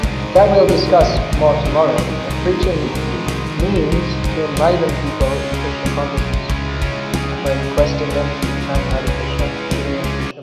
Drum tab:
CC |----------------|----------------|x---------------|----------------|
RD |x-x-x-x-x-x-x-x-|x-x-x-x-x-x-x-x-|--x-x-x-x-x-x-x-|x-x-x-x-x-x-x-x-|
SD |----oo------o---|----oo------o--o|----o-------o--o|----oo------o--o|
BD |o-----ooo-o-----|o-----ooo-o-----|o-----ooo-o-----|o-----ooo-o-----|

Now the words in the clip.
That we'll discuss more tomorrow, but preaching means to enliven people in Krishna consciousness by requesting them to chant Hare Krishna, giving them Krishna